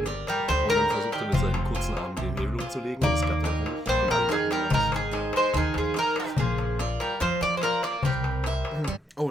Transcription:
0.00 0.23 G1 loud
0.06 0.40 G4 medium
0.06 0.40 A#4 medium
0.06 0.41 D5 soft
0.06 darbuka tek medium
0.27 0.48 G3 medium
0.27 0.48 A#4 medium
0.27 darbuka tek medium
0.38 darbuka tek soft
0.48 0.64 D2 medium
0.48 0.90 D3 medium
0.48 0.69 G3 medium
0.48 0.68 C5 loud
0.48 darbuka tek medium
0.69 0.84 D2 medium
0.69 1.10 G3 medium
0.69 1.09 A#4 loud
0.69 darbuka tek medium
0.90 1.25 G4 medium
0.90 1.25 A#4 soft
0.90 1.25 D5 medium
0.90 darbuka tek medium
1.01 darbuka tek soft
1.12 1.32 D#3 medium
1.12 1.32 G4 medium
1.12 darbuka tek medium
1.32 1.93 F1 loud
1.32 2.14 C3 medium
1.32 1.74 F3 medium
1.32 2.15 F4 medium
1.32 darbuka dum medium
1.54 darbuka tek medium
1.75 2.09 F4 medium
1.75 2.09 G#4 soft
1.75 2.09 C5 medium
1.75 darbuka tek medium
1.97 darbuka tek medium
2.06 darbuka tek soft
2.17 2.33 C2 loud
2.17 2.59 C3 medium
2.17 darbuka tek medium
2.37 2.54 C2 medium
2.37 darbuka tek medium
2.59 2.94 F4 medium
2.59 2.94 G#4 soft
2.59 2.94 C5 soft
2.59 darbuka tek medium
2.70 darbuka tek soft
3.01 3.61 D#2 loud
3.01 3.43 D#3 medium
3.01 3.83 A#3 medium
3.01 3.83 D5 medium
3.01 darbuka dum medium
3.23 darbuka tek medium
3.44 3.79 D#4 soft
3.44 3.78 G4 soft
3.44 3.79 A#4 medium
3.44 darbuka tek medium
3.66 darbuka tek medium
3.77 darbuka tek soft
3.86 4.01 A#1 medium
3.86 4.07 G3 medium
3.86 4.27 A#3 medium
3.86 4.08 C5 loud
3.86 darbuka tek medium
4.08 4.22 A#1 medium
4.08 4.29 G3 medium
4.08 4.29 A#4 loud
4.08 darbuka tek medium
4.29 4.49 D#3 medium
4.29 4.62 D#4 medium
4.29 4.63 G4 soft
4.29 4.50 G#4 loud
4.29 4.63 A#4 medium
4.29 darbuka tek medium
4.41 darbuka tek soft
4.51 4.70 G3 medium
4.51 4.71 A#4 medium
4.51 darbuka tek medium
4.70 5.30 G#1 loud
4.70 4.92 D#3 medium
4.70 5.11 G#3 medium
4.70 4.92 A#4 medium
4.70 darbuka dum loud
4.92 5.32 D#3 medium
4.92 5.33 G#4 medium
4.92 darbuka tek medium
5.03 darbuka tek soft
5.11 5.46 D#4 medium
5.11 5.46 G#4 soft
5.11 5.46 C5 medium
5.11 darbuka tek medium
5.33 5.54 G#3 medium
5.33 darbuka tek medium
5.37 5.55 C5 medium
5.43 darbuka tek soft
5.54 5.69 D#2 medium
5.54 5.95 D#3 medium
5.54 5.76 D#3 medium
5.54 5.75 G#4 medium
5.54 darbuka tek medium
5.54 darbuka dum medium
5.74 5.90 D#2 medium
5.74 5.96 F3 medium
5.74 5.96 G#4 medium
5.74 darbuka tek medium
5.84 darbuka tek soft
5.94 6.30 D#4 medium
5.94 6.30 G#4 soft
5.94 6.30 C5 medium
5.94 darbuka tek medium
5.99 6.17 D#3 medium
5.99 6.17 A#4 medium
6.05 darbuka tek soft
6.16 6.38 D#3 medium
6.16 darbuka tek medium
6.20 6.39 G4 medium
6.37 6.96 A#1 loud
6.37 6.78 F3 medium
6.37 6.78 A#3 medium
6.37 6.77 G#4 medium
6.37 darbuka dum medium
6.58 darbuka tek medium
6.79 7.13 F4 medium
6.79 7.13 A#4 soft
6.79 7.13 D5 medium
6.79 darbuka tek medium
7.00 7.20 G3 medium
7.00 7.20 A#4 medium
7.00 darbuka tek medium
7.11 darbuka tek soft
7.20 7.35 F2 medium
7.20 7.40 F3 medium
7.20 7.61 F3 medium
7.20 7.41 C5 loud
7.20 darbuka tek medium
7.41 7.56 F2 medium
7.41 7.56 A#3 medium
7.41 7.57 D5 loud
7.41 darbuka tek medium
7.57 7.62 G#3 medium
7.57 7.62 C5 medium
7.62 7.83 F3 medium
7.62 7.96 F4 soft
7.62 7.82 A#4 loud
7.62 7.96 A#4 soft
7.62 7.97 D5 medium
7.62 darbuka tek medium
7.73 darbuka tek soft
7.83 8.03 A#3 medium
7.83 8.03 D5 medium
7.83 darbuka tek medium
8.03 8.61 C2 loud
8.03 8.84 G3 medium
8.03 8.45 C4 medium
8.03 8.83 A#4 medium
8.03 darbuka dum medium
8.24 darbuka tek medium
8.44 8.79 G4 medium
8.44 8.79 C5 soft
8.44 8.80 E5 medium
8.44 darbuka tek medium
8.65 darbuka tek medium
8.75 darbuka tek soft
8.84 8.98 G2 medium
8.84 8.98 G3 medium
8.84 darbuka tek medium

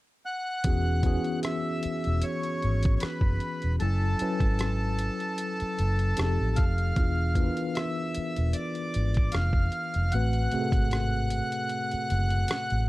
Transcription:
0.26 1.40 F#5 loud
0.64 1.17 E1 loud
0.64 0.98 E3 medium
0.64 0.98 B3 medium
0.64 0.98 C#4 medium
0.64 0.99 F#4 medium
0.64 0.99 G#4 medium
0.64 kick loud
0.64 closed hi-hat medium
1.03 2.35 E3 medium
1.03 2.36 B3 medium
1.03 2.36 C#4 medium
1.03 2.36 F#4 medium
1.03 2.37 G#4 medium
1.03 kick medium
1.03 closed hi-hat medium
1.24 closed hi-hat soft
1.43 2.25 E5 loud
1.43 cross-stick medium
1.43 closed hi-hat medium
1.83 muted fingered electric bass stroke soft
1.83 closed hi-hat medium
2.04 2.21 E1 medium
2.04 closed hi-hat soft
2.22 2.95 C#5 medium
2.22 closed hi-hat medium
2.43 closed hi-hat soft
2.62 2.96 G#1 medium
2.62 closed hi-hat soft
2.83 kick medium
2.83 closed hi-hat soft
2.96 3.02 C#5 medium
3.00 3.76 B4 medium
3.00 muted fingered electric bass stroke soft
3.00 cross-stick medium
3.00 closed hi-hat medium
3.21 3.37 F#1 medium
3.21 kick medium
3.40 closed hi-hat medium
3.62 3.78 E1 medium
3.62 closed hi-hat soft
3.80 4.14 F#1 medium
3.80 4.14 F#3 medium
3.80 4.14 C#4 medium
3.80 4.14 E4 medium
3.80 6.65 A4 loud
3.80 4.15 A4 medium
3.80 4.14 G#5 medium
3.80 closed hi-hat medium
4.19 5.52 F#3 medium
4.19 5.52 C#4 medium
4.19 5.52 E4 medium
4.19 5.53 B4 medium
4.19 5.52 G#5 medium
4.19 muted fingered electric bass stroke soft
4.19 closed hi-hat medium
4.40 5.08 G#1 medium
4.40 kick medium
4.40 closed hi-hat soft
4.59 cross-stick medium
4.59 closed hi-hat medium
4.99 closed hi-hat medium
5.20 closed hi-hat soft
5.38 closed hi-hat medium
5.60 muted fingered electric bass stroke soft
5.60 closed hi-hat soft
5.79 6.12 F#1 medium
5.79 closed hi-hat soft
5.99 closed hi-hat soft
6.17 6.36 F1 medium
6.17 6.83 F3 medium
6.17 6.84 C4 medium
6.17 6.84 D#4 medium
6.17 6.84 G4 medium
6.17 6.25 G#4 medium
6.17 cross-stick medium
6.17 closed hi-hat medium
6.26 6.88 A4 medium
6.41 6.55 A1 medium
6.56 6.91 F1 medium
6.56 7.78 F5 loud
6.56 kick medium
6.56 closed hi-hat medium
6.78 closed hi-hat soft
6.96 7.48 E1 loud
6.96 7.29 E3 medium
6.96 7.30 B3 medium
6.96 7.30 D4 medium
6.96 7.30 F4 soft
6.96 7.30 G#4 medium
6.96 kick loud
6.96 closed hi-hat medium
7.35 8.67 E3 medium
7.35 8.67 B3 medium
7.35 8.67 D4 medium
7.35 8.68 F4 medium
7.35 7.44 A#4 medium
7.35 kick medium
7.35 closed hi-hat medium
7.44 8.71 B4 medium
7.57 closed hi-hat soft
7.75 8.56 E5 loud
7.75 cross-stick medium
7.75 closed hi-hat medium
8.15 muted fingered electric bass stroke soft
8.15 closed hi-hat medium
8.36 8.52 E1 medium
8.36 closed hi-hat soft
8.53 9.35 D5 medium
8.53 closed hi-hat medium
8.75 closed hi-hat soft
8.94 9.28 G#1 medium
8.94 closed hi-hat soft
9.14 kick medium
9.14 closed hi-hat soft
9.32 9.67 F1 loud
9.32 10.14 F5 medium
9.32 cross-stick medium
9.32 closed hi-hat medium
9.53 kick medium
9.72 closed hi-hat medium
9.94 10.10 F1 medium
9.94 closed hi-hat soft
10.12 10.46 A1 loud
10.12 10.45 A2 medium
10.12 10.46 A3 medium
10.12 10.46 C4 medium
10.12 10.46 F#4 medium
10.12 10.47 B4 medium
10.12 12.86 F#5 loud
10.12 closed hi-hat medium
10.33 closed hi-hat soft
10.52 11.83 C3 medium
10.52 11.84 A3 medium
10.52 11.84 C4 medium
10.52 11.84 F#4 medium
10.52 10.60 G#4 medium
10.52 muted fingered electric bass stroke soft
10.52 closed hi-hat medium
10.61 11.88 A4 medium
10.72 11.40 G#1 medium
10.72 kick medium
10.72 closed hi-hat soft
10.91 cross-stick medium
10.91 closed hi-hat medium
11.30 closed hi-hat medium
11.52 closed hi-hat soft
11.69 closed hi-hat medium
11.91 muted fingered electric bass stroke soft
11.91 closed hi-hat soft
12.10 12.44 F#1 medium
12.10 closed hi-hat soft
12.30 closed hi-hat soft
12.48 cross-stick loud
12.48 closed hi-hat medium
12.70 12.88 A1 medium
12.70 closed hi-hat soft

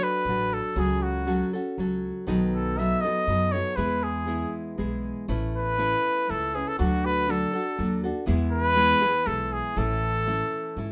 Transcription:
0.00 0.28 F#3 medium
0.00 0.27 D4 medium
0.00 0.29 F#4 medium
0.00 0.29 A4 medium
0.00 0.55 B4 loud
0.25 0.59 A1 medium
0.25 0.76 F#3 medium
0.25 0.76 D4 soft
0.25 0.76 F#4 soft
0.30 0.77 A4 medium
0.54 0.81 A4 medium
0.76 1.42 C#2 loud
0.76 1.27 C#3 medium
0.76 1.26 F#3 medium
0.76 1.26 C#4 medium
0.76 1.27 F#4 medium
0.76 1.05 G#4 medium
0.76 1.27 A4 medium
1.03 1.54 F#4 medium
1.27 1.53 F#3 medium
1.27 1.53 C#4 medium
1.27 1.54 F#4 medium
1.27 1.52 A4 medium
1.53 1.78 C#4 soft
1.53 1.78 F#4 soft
1.53 1.78 A4 medium
1.78 2.10 C#2 medium
1.78 2.26 F#3 medium
1.78 2.27 C#4 medium
1.78 2.28 F#4 medium
1.78 2.26 A4 medium
2.27 2.93 B1 medium
2.27 2.77 B2 medium
2.27 2.77 D#3 medium
2.27 2.77 F#3 medium
2.27 2.78 B3 medium
2.27 2.78 D#4 medium
2.27 2.78 A4 medium
2.54 2.80 A4 medium
2.78 3.04 F#3 medium
2.78 3.04 B3 medium
2.78 3.03 D#4 medium
2.78 3.03 A4 medium
2.78 3.03 E5 medium
3.01 3.28 D#4 soft
3.01 3.28 A4 medium
3.01 3.54 D#5 loud
3.05 3.27 F#3 soft
3.05 3.27 B3 soft
3.27 3.60 F#2 medium
3.27 3.54 F#3 medium
3.27 3.54 B3 medium
3.27 3.53 D#4 medium
3.27 3.52 A4 medium
3.52 3.77 F#3 soft
3.52 3.76 B3 soft
3.52 3.78 D#4 soft
3.52 3.78 A4 soft
3.52 3.78 C#5 medium
3.77 4.43 E2 loud
3.77 6.78 E3 medium
3.77 4.25 G#3 medium
3.77 4.27 B3 medium
3.77 4.27 E4 medium
3.77 4.27 G#4 medium
3.77 4.05 B4 medium
4.04 4.54 G#4 medium
4.26 4.76 G#3 medium
4.26 4.78 B3 medium
4.26 4.79 E4 medium
4.26 4.78 G#4 medium
4.78 5.12 B1 medium
4.78 5.28 G#3 medium
4.78 5.28 B3 medium
4.78 5.28 E4 medium
4.78 5.29 G#4 medium
5.28 5.94 A1 medium
5.28 5.78 A3 medium
5.28 5.77 C#4 medium
5.28 5.78 E4 medium
5.28 5.78 B4 medium
5.57 6.32 B4 loud
5.78 6.28 A3 medium
5.78 6.28 C#4 medium
5.78 6.28 E4 medium
5.78 6.29 B4 medium
6.28 6.62 C#2 medium
6.28 6.55 A3 medium
6.28 6.55 C#4 medium
6.28 6.54 E4 medium
6.28 6.56 A4 medium
6.28 6.53 B4 medium
6.55 6.78 C#4 soft
6.55 6.78 E4 soft
6.55 6.70 G#4 medium
6.55 6.79 B4 soft
6.68 6.79 A4 medium
6.79 7.44 D2 loud
6.79 7.29 D3 medium
6.79 7.27 F#3 medium
6.79 7.27 D4 medium
6.79 7.28 F#4 medium
6.79 7.07 F#4 medium
6.79 7.28 A4 medium
7.05 7.32 B4 loud
7.28 7.54 F#3 medium
7.28 7.54 D4 medium
7.28 7.53 F#4 medium
7.28 7.52 A4 medium
7.28 8.05 A4 medium
7.53 7.77 D4 soft
7.53 7.79 F#4 soft
7.53 7.78 A4 medium
7.78 8.11 D#2 medium
7.78 8.04 F#3 medium
7.78 8.04 D4 medium
7.78 8.04 F#4 medium
7.78 8.02 A4 medium
8.04 8.26 D4 soft
8.04 8.27 F#4 soft
8.04 8.27 A4 medium
8.26 8.92 E2 loud
8.26 9.76 E3 medium
8.26 8.75 G#3 medium
8.26 8.75 B3 medium
8.26 8.76 E4 medium
8.26 8.76 G#4 medium
8.52 9.29 B4 loud
8.76 9.02 G#3 medium
8.76 9.02 B3 medium
8.76 9.01 E4 medium
8.76 9.00 G#4 medium
9.01 9.25 B3 soft
9.01 9.26 E4 soft
9.01 9.26 G#4 medium
9.25 9.60 B1 medium
9.25 9.76 G#3 soft
9.25 9.76 B3 medium
9.25 9.77 E4 medium
9.25 9.77 G#4 medium
9.25 9.54 A4 loud
9.53 9.80 G#4 medium
9.76 10.42 A1 loud
9.76 10.27 A2 medium
9.76 10.91 E3 medium
9.76 10.25 A3 medium
9.76 10.27 C#4 medium
9.76 10.28 E4 medium
9.76 10.27 A4 medium
9.76 10.91 A4 loud
10.27 10.77 A3 medium
10.27 10.77 C#4 medium
10.27 10.77 E4 medium
10.27 10.78 A4 medium
10.77 10.91 G#2 medium
10.77 10.91 C#4 medium
10.77 10.91 E4 medium
10.77 10.91 A4 medium

